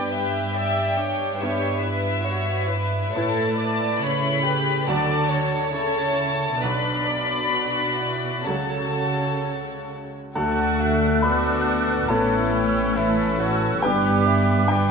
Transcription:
0.00 1.36 G2 soft
0.00 1.36 B3 soft
0.00 1.37 G4 soft
0.00 1.38 G4 soft
0.00 0.12 B4 soft
0.00 1.37 B4 soft
0.00 0.11 D5 soft
0.00 0.54 G5 medium
0.13 0.55 B4 soft
0.13 0.56 E5 soft
0.56 0.98 D5 soft
0.56 0.98 E5 medium
0.56 1.39 G5 medium
0.97 1.40 D4 soft
0.97 1.40 C#5 soft
1.38 3.11 G2 soft
1.38 3.12 G3 soft
1.38 3.12 B3 soft
1.38 1.80 G4 soft
1.38 2.22 B4 soft
1.38 1.82 C#5 medium
1.38 3.14 E5 medium
1.44 3.12 B4 soft
1.82 2.23 E4 soft
1.82 2.24 B4 soft
2.23 2.68 F#4 medium
2.23 3.12 B4 soft
2.23 2.69 C#5 soft
2.68 3.97 E4 medium
2.68 3.14 B4 medium
3.13 3.99 A2 medium
3.13 3.99 A2 soft
3.13 4.84 A3 soft
3.13 4.85 E4 soft
3.13 3.57 A4 medium
3.13 3.57 C#5 medium
3.13 3.99 A5 medium
3.17 4.85 B4 soft
3.57 4.84 B4 soft
3.57 4.00 D5 soft
3.98 4.88 C#3 soft
3.98 4.42 E4 medium
3.98 4.44 C#5 soft
3.98 4.88 B5 medium
4.43 4.87 G4 medium
4.43 4.88 B4 medium
4.87 5.71 D2 soft
4.87 5.73 D3 medium
4.87 6.57 F#3 soft
4.87 6.57 F#4 soft
4.87 5.73 F#4 soft
4.87 5.71 A4 soft
4.87 5.30 D5 medium
4.87 6.58 D5 soft
4.87 5.73 A5 medium
5.30 6.61 C#5 medium
5.72 6.61 C#3 soft
5.72 6.59 E4 soft
5.72 6.59 A4 soft
5.72 6.61 A5 medium
6.60 8.43 B1 soft
6.60 8.42 B2 soft
6.60 8.43 F#3 soft
6.60 7.50 D4 soft
6.60 8.43 F#4 soft
6.60 7.05 B4 medium
6.60 8.41 D5 medium
6.60 8.46 B5 medium
6.64 8.43 D5 soft
7.05 7.51 D5 soft
7.50 7.97 D4 soft
7.50 8.45 F#4 soft
7.97 8.45 E4 soft
8.44 10.33 C#2 soft
8.44 10.15 C#3 soft
8.44 10.33 F#3 soft
8.44 10.15 F#4 soft
8.44 10.34 F#4 soft
8.44 9.89 A4 soft
8.44 10.15 C#5 soft
8.44 10.33 C#5 soft
8.44 9.89 A5 medium
10.35 12.06 D2 soft
10.35 12.06 A3 soft
10.35 11.21 A3 soft
10.35 11.20 F#4 soft
10.35 12.06 F#4 soft
10.35 12.10 A4 medium
10.35 12.06 A4 soft
10.35 11.21 D5 soft
10.35 10.82 F#5 soft
10.35 11.20 A5 medium
10.35 12.06 F#6 soft
10.40 11.22 A3 medium
10.80 11.24 E5 soft
11.22 12.10 B3 medium
11.22 12.10 D4 soft
11.22 12.08 F#4 soft
11.22 11.68 B4 soft
11.22 12.11 D5 medium
11.22 12.05 B5 medium
11.66 12.08 A4 soft
12.08 13.83 A1 medium
12.08 13.79 A2 soft
12.08 13.84 A2 soft
12.08 12.97 A3 medium
12.08 13.79 B3 soft
12.08 13.83 C#4 soft
12.08 12.93 E4 soft
12.08 13.79 E4 soft
12.08 12.52 A4 medium
12.08 13.80 A4 soft
12.08 12.96 B4 medium
12.08 12.99 C#5 medium
12.08 12.92 A5 medium
12.08 12.97 E6 soft
12.53 12.97 G4 medium
12.94 13.83 E3 medium
12.94 13.38 E4 soft
12.94 13.84 A4 medium
12.94 13.82 B4 soft
12.94 13.42 B4 medium
12.94 13.79 E5 medium
12.94 13.82 E6 medium
13.39 13.83 F#4 soft
13.39 13.84 C#5 medium
13.82 14.90 G1 medium
13.82 14.90 G2 medium
13.82 14.90 G2 soft
13.82 14.68 G3 medium
13.82 14.68 B3 soft
13.82 14.90 B3 soft
13.82 14.69 G4 medium
13.82 14.68 B4 medium
13.82 14.28 B4 medium
13.82 14.65 G5 medium
13.82 14.69 D6 soft
13.86 14.90 G4 soft
13.86 14.90 B4 soft
14.26 14.72 E5 medium
14.68 14.90 G3 medium
14.68 14.90 B3 medium
14.68 14.90 D4 medium
14.68 14.90 B4 medium
14.68 14.90 D5 soft
14.68 14.90 G5 medium
14.68 14.90 D6 medium

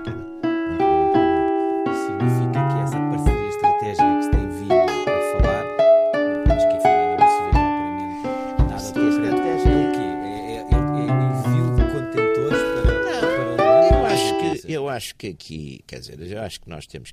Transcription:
0.00 1.84 C#4 medium
0.00 0.43 E4 medium
0.00 0.78 F#5 loud
0.07 0.71 A2 medium
0.43 1.14 E4 medium
0.78 3.23 G4 medium
0.78 1.81 E5 loud
1.14 1.78 A2 medium
1.14 3.23 E4 medium
1.86 3.23 C#4 medium
2.20 2.54 B2 medium
2.55 2.91 C#3 medium
2.92 3.27 D3 medium
3.26 3.91 E3 medium
3.26 4.69 G#4 medium
3.26 kick medium
3.64 3.97 G#5 medium
3.99 6.12 D4 medium
3.99 4.72 G#5 loud
4.33 4.98 E3 medium
4.33 kick medium
4.70 4.88 F#4 medium
4.70 4.80 E5 medium
4.88 5.05 G#4 medium
5.07 5.41 G#4 medium
5.07 5.42 D5 medium
5.39 6.05 E3 medium
5.39 kick medium
5.44 6.83 G#4 medium
5.44 5.79 D5 medium
5.79 6.10 E5 medium
6.13 7.50 D4 medium
6.13 6.49 D5 medium
6.46 7.11 E3 medium
6.46 6.85 E5 medium
6.46 kick medium
6.84 7.17 G#4 medium
6.84 7.20 F#5 medium
7.18 7.49 G#4 medium
7.18 7.52 G#5 loud
7.52 8.17 D3 medium
7.52 8.94 D4 medium
7.52 9.63 A5 loud
7.52 kick medium
8.24 10.37 C4 medium
8.59 9.23 D3 medium
8.59 kick medium
8.96 9.65 D4 medium
9.31 11.79 F#4 medium
9.65 10.30 D3 medium
9.65 11.75 D4 medium
9.65 kick medium
10.72 11.08 D3 medium
10.72 kick medium
11.08 11.43 C3 medium
11.44 11.79 B2 medium
11.78 12.43 A2 medium
11.78 13.20 E4 medium
11.78 kick medium
12.17 12.49 A4 medium
12.51 13.91 C#4 medium
12.51 12.85 B4 medium
12.84 13.50 A2 medium
12.84 kick medium
12.88 13.22 B4 medium
13.21 13.92 E4 medium
13.21 13.55 C#5 medium
13.58 14.53 G4 medium
13.58 14.53 E5 loud
13.91 14.53 A2 medium
13.91 14.09 C#4 medium
13.91 kick medium
14.09 14.53 E4 medium

